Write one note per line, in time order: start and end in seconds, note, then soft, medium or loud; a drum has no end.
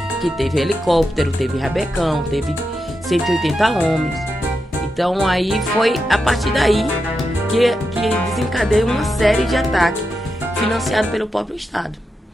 0.00 0.37 G2 medium
0.00 0.53 A#5 medium
0.10 0.23 A#3 medium
0.10 0.23 A#4 medium
0.10 0.23 A#5 medium
0.10 high bongo medium
0.10 high conga soft
0.10 maracas medium
0.26 0.51 E4 medium
0.26 0.51 E5 medium
0.26 0.51 E6 medium
0.26 high bongo soft
0.26 high conga soft
0.26 maracas soft
0.40 1.12 F2 medium
0.40 high bongo soft
0.40 low bongo medium
0.40 high conga medium
0.40 maracas soft
0.56 0.69 C4 medium
0.56 0.69 C5 medium
0.56 0.70 C6 medium
0.56 high bongo soft
0.56 maracas medium
0.71 0.84 F3 medium
0.71 0.85 F4 medium
0.71 0.85 F5 medium
0.71 high bongo medium
0.71 high conga soft
0.71 maracas medium
0.87 1.13 G#3 medium
0.87 1.13 G#4 medium
0.87 1.13 G#5 medium
0.87 high conga soft
0.87 maracas soft
1.02 high bongo medium
1.02 high conga medium
1.02 maracas soft
1.18 1.61 F2 medium
1.18 1.44 F4 medium
1.18 1.44 F5 medium
1.18 1.44 F6 medium
1.18 high bongo soft
1.18 high conga soft
1.18 maracas medium
1.33 high bongo medium
1.33 high conga soft
1.33 low conga medium
1.33 maracas medium
1.49 1.62 C4 medium
1.49 1.62 C5 medium
1.49 1.62 C6 medium
1.49 high bongo soft
1.49 high conga soft
1.49 low conga medium
1.49 maracas soft
1.64 2.36 C2 medium
1.64 1.77 F3 medium
1.64 1.77 F4 medium
1.64 1.78 F5 medium
1.64 high bongo soft
1.64 low bongo medium
1.64 high conga medium
1.64 maracas soft
1.80 2.06 G3 medium
1.80 2.06 G4 medium
1.80 2.06 G5 medium
1.80 high bongo soft
1.80 maracas medium
1.95 high bongo medium
1.95 high conga soft
1.95 maracas medium
2.11 2.36 A#3 medium
2.11 2.37 A#4 medium
2.11 2.37 A#5 medium
2.11 high conga soft
2.11 maracas soft
2.26 high bongo medium
2.26 high conga medium
2.26 maracas soft
2.41 2.85 E2 medium
2.41 2.54 E4 medium
2.41 2.55 E5 medium
2.41 2.55 E6 medium
2.41 high bongo soft
2.41 high conga soft
2.41 maracas medium
2.57 2.70 A#3 medium
2.57 2.70 A#4 medium
2.57 2.70 A#5 medium
2.57 high bongo medium
2.57 high conga soft
2.57 maracas loud
2.72 2.98 E4 medium
2.72 2.98 E5 medium
2.72 2.98 E6 medium
2.72 high bongo soft
2.72 high conga soft
2.72 maracas soft
2.88 3.60 F2 medium
2.88 high bongo soft
2.88 low bongo medium
2.88 high conga medium
2.88 maracas soft
3.03 3.16 C4 medium
3.03 3.17 C5 medium
3.03 3.17 C6 medium
3.03 high bongo soft
3.03 maracas medium
3.19 3.32 F3 medium
3.19 3.32 F4 medium
3.19 3.32 F5 medium
3.19 3.49 A#5 loud
3.19 high bongo medium
3.19 high conga soft
3.19 maracas medium
3.34 3.60 G#3 medium
3.34 3.61 G#4 medium
3.34 3.61 G#5 medium
3.34 high conga soft
3.34 maracas soft
3.50 3.80 G#5 loud
3.50 high bongo medium
3.50 high conga loud
3.50 maracas soft
3.65 4.08 C2 medium
3.65 3.91 F4 medium
3.65 3.91 F5 medium
3.65 3.91 F6 medium
3.65 high bongo soft
3.65 maracas medium
3.80 4.39 F5 medium
3.80 high bongo medium
3.80 high conga soft
3.80 low conga medium
3.80 maracas medium
3.96 4.09 C4 medium
3.96 4.09 C5 medium
3.96 4.09 C6 medium
3.96 high bongo soft
3.96 high conga soft
3.96 maracas soft
4.11 4.40 C2 medium
4.11 4.25 F3 medium
4.11 4.25 F4 medium
4.11 4.25 F5 medium
4.11 high bongo soft
4.11 low bongo medium
4.11 high conga medium
4.11 maracas soft
4.26 4.40 G3 medium
4.26 4.40 G4 medium
4.26 4.40 G5 medium
4.26 high bongo soft
4.26 maracas medium
4.42 4.54 C2 medium
4.42 4.53 G4 medium
4.42 4.53 A#4 medium
4.42 4.53 C5 medium
4.42 4.53 G5 loud
4.42 low bongo medium
4.42 high conga medium
4.42 maracas loud
4.73 4.84 C2 medium
4.73 4.83 G4 medium
4.73 4.83 A#4 medium
4.73 4.84 C5 medium
4.73 4.84 G5 medium
4.73 low bongo loud
4.73 high conga loud
4.73 maracas loud
5.19 5.30 C2 medium
5.19 5.29 G4 medium
5.19 5.29 A#4 medium
5.19 5.29 C5 medium
5.19 5.30 G5 medium
5.19 low bongo loud
5.19 high conga medium
5.19 maracas loud
5.49 5.61 C2 medium
5.49 5.60 G4 medium
5.49 5.60 A#4 loud
5.49 5.60 C5 medium
5.49 5.61 G5 loud
5.49 low bongo loud
5.49 high conga medium
5.49 maracas loud
5.65 6.24 C3 medium
5.65 5.82 D#3 medium
5.65 5.91 F3 medium
5.65 5.90 F3 loud
5.65 5.81 G#3 loud
5.65 5.91 F4 medium
5.65 5.91 F5 medium
5.65 cowbell loud
5.65 high conga soft
5.65 maracas medium
5.81 6.12 D#3 medium
5.81 6.40 G#3 medium
5.81 6.10 C4 loud
5.81 high conga soft
5.81 maracas soft
5.96 6.22 G#3 medium
5.96 6.22 G#4 medium
5.96 6.22 C5 medium
5.96 cowbell medium
5.96 high conga loud
5.96 maracas soft
6.11 6.54 C2 medium
6.11 6.28 D#3 medium
6.11 6.43 D#3 medium
6.11 6.43 A#3 loud
6.11 high conga soft
6.11 maracas medium
6.27 6.40 G#3 medium
6.27 6.40 G#4 medium
6.27 6.40 C5 medium
6.27 cowbell loud
6.27 high conga soft
6.27 low conga medium
6.27 maracas loud
6.42 6.86 C3 medium
6.42 6.86 D#3 medium
6.42 6.67 F3 medium
6.42 6.67 G#3 medium
6.42 6.71 G#3 loud
6.42 6.68 G#4 medium
6.42 6.68 C5 medium
6.42 high conga soft
6.42 low conga medium
6.42 maracas soft
6.57 7.28 C2 medium
6.57 cowbell medium
6.57 high conga medium
6.57 maracas soft
6.73 6.98 E3 medium
6.73 6.87 F3 loud
6.73 6.98 E4 loud
6.73 6.99 E5 medium
6.73 cowbell medium
6.73 high conga medium
6.73 maracas medium
6.88 7.04 G2 medium
6.88 7.04 A#2 medium
6.88 6.96 E3 loud
6.88 6.97 G3 loud
6.88 cowbell loud
6.88 high conga soft
6.88 maracas loud
7.04 7.62 G2 medium
7.04 7.35 A#2 medium
7.04 7.71 E3 medium
7.04 7.32 E3 medium
7.04 7.29 E3 medium
7.04 7.29 E4 medium
7.04 7.30 E5 loud
7.04 high conga soft
7.04 maracas soft
7.19 cowbell medium
7.19 high conga loud
7.19 maracas soft
7.34 7.77 G2 medium
7.34 7.93 A#2 medium
7.34 7.93 E3 medium
7.34 7.60 G3 medium
7.34 7.92 G3 loud
7.34 7.60 G4 medium
7.34 7.60 A#4 medium
7.34 cowbell medium
7.34 maracas medium
7.49 cowbell loud
7.49 high conga soft
7.49 maracas loud
7.65 7.91 G3 medium
7.65 7.91 G4 medium
7.65 7.91 A#4 medium
7.65 cowbell medium
7.65 high conga soft
7.65 maracas soft
7.80 8.52 F2 medium
7.80 cowbell medium
7.80 high conga loud
7.80 maracas soft
7.96 8.08 F3 loud
7.96 8.09 F4 medium
7.96 8.09 F5 loud
7.96 cowbell medium
7.96 high conga medium
7.96 maracas medium
8.11 8.69 C3 medium
8.11 8.27 D#3 medium
8.11 8.35 F3 loud
8.11 8.36 F3 medium
8.11 8.26 G#3 loud
8.11 8.37 F4 medium
8.11 8.37 F5 medium
8.11 cowbell loud
8.11 high conga soft
8.11 maracas medium
8.26 8.58 D#3 medium
8.26 8.85 G#3 medium
8.26 8.55 C4 loud
8.26 high conga soft
8.26 maracas soft
8.42 8.67 G#3 medium
8.42 8.68 G#4 medium
8.42 8.68 C5 medium
8.42 cowbell medium
8.42 high conga loud
8.42 maracas soft
8.57 9.00 C2 loud
8.57 8.73 D#3 medium
8.57 8.88 D#3 medium
8.57 8.86 A#3 medium
8.57 high conga soft
8.57 maracas medium
8.72 8.85 G#3 medium
8.72 8.85 G#4 medium
8.72 8.86 C5 medium
8.72 cowbell loud
8.72 high conga soft
8.72 low conga medium
8.72 maracas medium
8.88 9.31 C3 medium
8.88 9.31 D#3 medium
8.88 9.12 F3 medium
8.88 9.16 G#3 loud
8.88 9.13 G#3 medium
8.88 9.14 G#4 medium
8.88 9.14 C5 medium
8.88 high conga soft
8.88 maracas soft
9.03 9.74 C2 medium
9.03 cowbell medium
9.03 high conga loud
9.03 maracas soft
9.18 9.44 E3 loud
9.18 9.33 F3 medium
9.18 9.44 E4 medium
9.18 9.44 E5 medium
9.18 cowbell medium
9.18 high conga medium
9.18 maracas medium
9.33 9.51 E3 medium
9.33 9.42 G3 loud
9.33 9.51 G3 medium
9.33 9.50 A#3 loud
9.33 cowbell loud
9.33 high conga soft
9.33 maracas medium
9.49 10.16 E3 medium
9.49 9.74 E3 medium
9.49 10.08 E3 medium
9.49 10.08 G3 medium
9.49 9.79 C4 medium
9.49 9.75 E4 medium
9.49 9.75 E5 medium
9.49 high conga soft
9.49 maracas soft
9.64 cowbell medium
9.64 high conga loud
9.64 maracas soft
9.79 10.22 G2 medium
9.79 10.05 G3 medium
9.79 10.05 G4 medium
9.79 10.05 A#4 medium
9.79 cowbell medium
9.79 maracas medium
9.95 cowbell loud
9.95 high conga soft
9.95 maracas loud
10.10 10.36 G3 medium
10.10 10.36 G4 medium
10.10 10.36 A#4 medium
10.10 cowbell medium
10.10 high conga soft
10.10 maracas soft
10.25 10.96 F2 medium
10.25 cowbell medium
10.25 high conga medium
10.25 maracas soft
10.40 10.54 F3 medium
10.40 10.54 F4 medium
10.40 10.54 F5 medium
10.40 cowbell medium
10.40 high conga medium
10.40 maracas medium
10.56 11.15 C3 medium
10.56 10.73 D#3 medium
10.56 10.80 F3 loud
10.56 10.82 F3 medium
10.56 10.65 G#3 loud
10.56 10.82 F4 medium
10.56 10.82 F5 medium
10.56 cowbell loud
10.56 high conga soft
10.56 maracas medium
10.71 11.03 D#3 medium
10.71 11.19 G#3 medium
10.71 11.02 C4 loud
10.71 high conga soft
10.71 maracas soft
10.86 11.12 G#3 medium
10.86 11.12 G#4 medium
10.86 11.12 C5 medium
10.86 cowbell medium
10.86 high conga loud
10.86 maracas soft
11.02 11.19 F2 medium
11.02 11.18 D#3 medium
11.02 11.19 D#3 medium
11.02 11.19 A#3 loud
11.02 high conga soft
11.02 maracas medium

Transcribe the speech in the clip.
Que teve helicóptero, teve rabecão, teve 180 homens. Então aí foi a partir daí que, que desencadeia uma série de ataques financiado pelo próprio Estado.